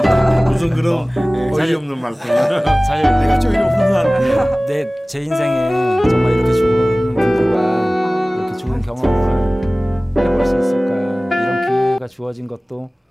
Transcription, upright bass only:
X:1
M:4/4
L:1/16
Q:"Swing 16ths" 1/4=80
K:Bm
V:1 name="Upright bass" clef=bass
E,,,3 B,,,4- B,,, z6 G,,, z | F,,,3 E,,,4- E,,, z8 | B,,,3 A,,,4- A,,, z6 F,,, z | =F,,,3 F,,,4- F,,, z8 |]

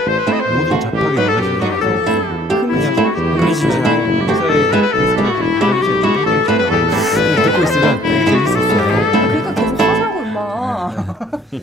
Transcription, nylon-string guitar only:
X:1
M:2/4
L:1/16
Q:1/4=136
K:none
V:1 name="Nylon-string guitar"
z2 [A,CE] z3 [A,C^F] z | z2 [^F,B,^D] z3 [F,B,D] z | z2 [A,CE] z3 [A,CG] z | z2 [A,CE] z3 [A,CE] z |
z2 [A,CE] z3 [A,CG] z | z2 [^G,B,E] z3 [G,B,E] z | z2 [^G,B,E] z3 [G,B,E] z | z2 [A,CE] z3 [A,CE] z |
z2 [A,CE] z3 [A,CE] z | z2 [^G,B,E] z3 [G,B,E] z | z2 [A,CE] z3 [A,CE] z | [A,CE]2 z6 |]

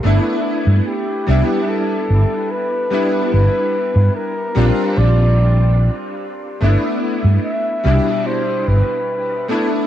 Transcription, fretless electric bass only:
X:1
M:4/4
L:1/16
Q:1/4=73
K:Clyd
V:1 name="Fretless electric bass" clef=bass
G,,, z2 G,, z2 C,, z3 G,,, z4 z | G,,, z2 G,, z2 _B,,, z B,,,4 z4 | G,,, z2 G,, z2 C,, z3 G,,, z4 z |]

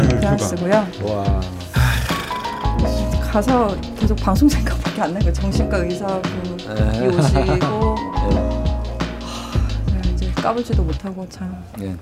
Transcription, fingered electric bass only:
X:1
M:4/4
L:1/16
Q:"Swing 16ths" 1/4=87
K:Bbm
V:1 name="Fingered electric bass" clef=bass
D,,2 z4 z _C,, z2 C,,2 z3 A,,, | B,,,6- B,,, A,,,3 B,,,2 z2 C,,2 | D,,2 z4 z _C,, z2 C,,2 z3 A,,, | B,,,6- B,,, A,,,3 B,,,2 z2 C,,2 |]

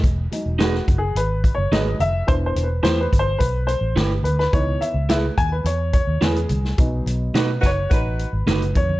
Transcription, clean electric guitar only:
X:1
M:4/4
L:1/16
Q:1/4=107
K:E
V:1 name="Clean electric guitar"
z4 [DGB] z6 z [DGB] z3 | z4 [E=GB] z6 z [EGB] z3 | z4 [EGB] z6 z [EGB] z3 | z4 [DFB] z6 z [DFB] z3 |]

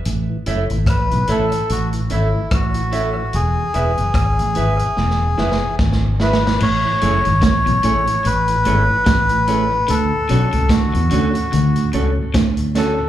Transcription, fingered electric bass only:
X:1
M:4/4
L:1/16
Q:"Swing 16ths" 1/4=73
K:A
V:1 name="Fingered electric bass" clef=bass
A,,, z F,,, G,,, A,,, B,,, A,,, z A,,,2 G,,, z A,,,4 | E,,, z E,,, F,,, G,,, A,,, G,,, z E,,,2 F,,, z G,,,4 | A,,, z F,,, G,,, A,,, B,,, A,,, z A,,,2 G,,, z A,,,4 | D,, z B,,, C,, D,, E,, D,, z D,,2 C,, z D,,4 |]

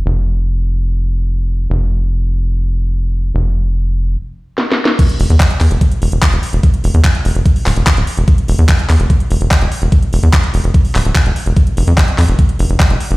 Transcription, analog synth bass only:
X:1
M:4/4
L:1/16
Q:1/4=146
K:Flyd
V:1 name="Analog synth bass" clef=bass
F,,,16 | F,,,16 | F,,,8 z8 | z2 E,,, E,, z2 E,, E,,, z2 E,,, E,,, z E,,, z E,,, |
z2 E,,, E,, z2 E,,, E,,, z2 D,,, E,,, z D,,, z E,,, | z2 E,,, E,, z2 E,, E,,, z2 E,,, E,,, z E,,, z E,,, | z2 E,,, E,, z2 E,,, E,,, z2 D,,, D,,, z E,,, z E,,, | z2 F,,, F,, z2 F,, F,,, z2 F,,, F,,, z F,,, z F,,, |]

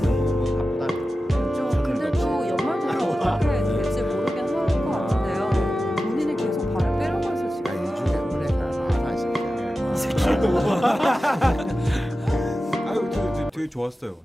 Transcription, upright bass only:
X:1
M:4/4
L:1/16
Q:"Swing 16ths" 1/4=71
K:Gm
V:1 name="Upright bass" clef=bass
G,,,3 z12 _A,,, | G,,,3 z12 _A,,, | G,,,2 z4 z F,,,4 z3 ^C,,2 | C,,2 z4 z B,,,4 z3 _A,,,2 |]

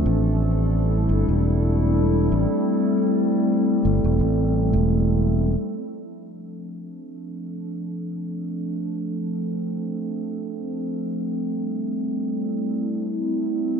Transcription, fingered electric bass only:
X:1
M:4/4
L:1/16
Q:"Swing 16ths" 1/4=87
K:Dm
V:1 name="Fingered electric bass" clef=bass
A,,,6 G,,, E,,,6 A,,, z2 | z6 G,,, E,,, A,,,3 E,,,4- E,,, | z16 | z16 |
z16 |]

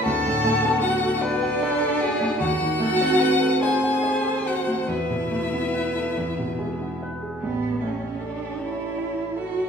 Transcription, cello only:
X:1
M:6/8
L:1/8
Q:3/8=50
K:A
V:1 name="Cello"
A2 F D3 | F3 G2 F | E4- E z | B, C D E2 F |]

